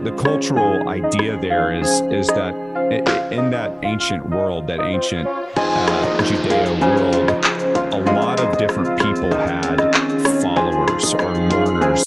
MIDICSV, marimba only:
0, 0, Header, 1, 2, 480
1, 0, Start_track
1, 0, Key_signature, -4, "minor"
1, 0, Tempo, 625000
1, 434, Time_signature, 4, 2, 24, 8
1, 9245, End_track
2, 0, Start_track
2, 0, Title_t, "Marimba"
2, 0, Program_c, 0, 12
2, 0, Note_on_c, 0, 51, 88
2, 0, Note_on_c, 0, 61, 79
2, 0, Note_on_c, 0, 68, 93
2, 135, Note_off_c, 0, 51, 0
2, 136, Note_off_c, 0, 61, 0
2, 137, Note_off_c, 0, 68, 0
2, 191, Note_on_c, 0, 51, 70
2, 195, Note_on_c, 0, 61, 63
2, 196, Note_on_c, 0, 68, 74
2, 315, Note_off_c, 0, 51, 0
2, 317, Note_off_c, 0, 61, 0
2, 318, Note_off_c, 0, 68, 0
2, 431, Note_on_c, 0, 53, 87
2, 434, Note_on_c, 0, 63, 80
2, 437, Note_on_c, 0, 68, 94
2, 874, Note_off_c, 0, 53, 0
2, 876, Note_off_c, 0, 63, 0
2, 877, Note_off_c, 0, 68, 0
2, 1153, Note_on_c, 0, 53, 75
2, 1156, Note_on_c, 0, 63, 65
2, 1158, Note_on_c, 0, 68, 80
2, 1276, Note_off_c, 0, 53, 0
2, 1278, Note_off_c, 0, 63, 0
2, 1279, Note_off_c, 0, 68, 0
2, 1393, Note_on_c, 0, 53, 85
2, 1395, Note_on_c, 0, 61, 80
2, 1398, Note_on_c, 0, 72, 91
2, 2056, Note_off_c, 0, 53, 0
2, 2057, Note_off_c, 0, 61, 0
2, 2059, Note_off_c, 0, 72, 0
2, 2112, Note_on_c, 0, 53, 68
2, 2115, Note_on_c, 0, 61, 63
2, 2118, Note_on_c, 0, 72, 78
2, 2236, Note_off_c, 0, 53, 0
2, 2238, Note_off_c, 0, 61, 0
2, 2239, Note_off_c, 0, 72, 0
2, 4272, Note_on_c, 0, 53, 99
2, 4274, Note_on_c, 0, 63, 88
2, 4276, Note_on_c, 0, 68, 105
2, 4604, Note_off_c, 0, 53, 0
2, 4605, Note_off_c, 0, 63, 0
2, 4606, Note_off_c, 0, 68, 0
2, 4632, Note_on_c, 0, 53, 79
2, 4634, Note_on_c, 0, 63, 72
2, 4637, Note_on_c, 0, 68, 83
2, 4756, Note_off_c, 0, 53, 0
2, 4757, Note_off_c, 0, 63, 0
2, 4758, Note_off_c, 0, 68, 0
2, 4991, Note_on_c, 0, 53, 79
2, 4993, Note_on_c, 0, 63, 72
2, 4995, Note_on_c, 0, 68, 87
2, 5115, Note_off_c, 0, 53, 0
2, 5116, Note_off_c, 0, 63, 0
2, 5118, Note_off_c, 0, 68, 0
2, 5231, Note_on_c, 0, 53, 93
2, 5233, Note_on_c, 0, 61, 88
2, 5236, Note_on_c, 0, 72, 102
2, 5453, Note_off_c, 0, 53, 0
2, 5454, Note_off_c, 0, 61, 0
2, 5456, Note_off_c, 0, 72, 0
2, 5472, Note_on_c, 0, 53, 75
2, 5474, Note_on_c, 0, 61, 69
2, 5476, Note_on_c, 0, 72, 87
2, 5596, Note_off_c, 0, 53, 0
2, 5597, Note_off_c, 0, 61, 0
2, 5598, Note_off_c, 0, 72, 0
2, 5831, Note_on_c, 0, 53, 78
2, 5834, Note_on_c, 0, 61, 74
2, 5837, Note_on_c, 0, 72, 84
2, 5955, Note_off_c, 0, 53, 0
2, 5957, Note_off_c, 0, 61, 0
2, 5958, Note_off_c, 0, 72, 0
2, 6191, Note_on_c, 0, 53, 98
2, 6192, Note_on_c, 0, 60, 90
2, 6195, Note_on_c, 0, 68, 101
2, 6524, Note_off_c, 0, 53, 0
2, 6525, Note_off_c, 0, 60, 0
2, 6526, Note_off_c, 0, 68, 0
2, 6552, Note_on_c, 0, 53, 77
2, 6554, Note_on_c, 0, 60, 73
2, 6557, Note_on_c, 0, 68, 83
2, 6676, Note_off_c, 0, 53, 0
2, 6677, Note_off_c, 0, 60, 0
2, 6679, Note_off_c, 0, 68, 0
2, 6911, Note_on_c, 0, 53, 78
2, 6914, Note_on_c, 0, 60, 72
2, 6917, Note_on_c, 0, 68, 87
2, 7036, Note_off_c, 0, 53, 0
2, 7037, Note_off_c, 0, 60, 0
2, 7038, Note_off_c, 0, 68, 0
2, 7152, Note_on_c, 0, 51, 93
2, 7155, Note_on_c, 0, 61, 85
2, 7156, Note_on_c, 0, 68, 102
2, 7374, Note_off_c, 0, 51, 0
2, 7375, Note_off_c, 0, 61, 0
2, 7376, Note_off_c, 0, 68, 0
2, 7392, Note_on_c, 0, 51, 79
2, 7394, Note_on_c, 0, 61, 73
2, 7396, Note_on_c, 0, 68, 86
2, 7516, Note_off_c, 0, 51, 0
2, 7517, Note_off_c, 0, 61, 0
2, 7518, Note_off_c, 0, 68, 0
2, 7752, Note_on_c, 0, 51, 83
2, 7754, Note_on_c, 0, 61, 74
2, 7757, Note_on_c, 0, 68, 87
2, 7876, Note_off_c, 0, 51, 0
2, 7877, Note_off_c, 0, 61, 0
2, 7878, Note_off_c, 0, 68, 0
2, 8110, Note_on_c, 0, 53, 100
2, 8112, Note_on_c, 0, 63, 89
2, 8114, Note_on_c, 0, 68, 109
2, 8443, Note_off_c, 0, 53, 0
2, 8444, Note_off_c, 0, 63, 0
2, 8445, Note_off_c, 0, 68, 0
2, 8471, Note_on_c, 0, 53, 76
2, 8474, Note_on_c, 0, 63, 70
2, 8476, Note_on_c, 0, 68, 85
2, 8596, Note_off_c, 0, 53, 0
2, 8597, Note_off_c, 0, 63, 0
2, 8598, Note_off_c, 0, 68, 0
2, 8831, Note_on_c, 0, 53, 81
2, 8834, Note_on_c, 0, 63, 73
2, 8837, Note_on_c, 0, 68, 86
2, 8955, Note_off_c, 0, 53, 0
2, 8957, Note_off_c, 0, 63, 0
2, 8958, Note_off_c, 0, 68, 0
2, 9070, Note_on_c, 0, 53, 92
2, 9072, Note_on_c, 0, 61, 87
2, 9075, Note_on_c, 0, 72, 102
2, 9245, Note_off_c, 0, 53, 0
2, 9245, Note_off_c, 0, 61, 0
2, 9245, Note_off_c, 0, 72, 0
2, 9245, End_track
0, 0, End_of_file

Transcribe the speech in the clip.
the cultural idea there is is that in that ancient world, that ancient uh, Judeo world, a lot of different people had followers or learners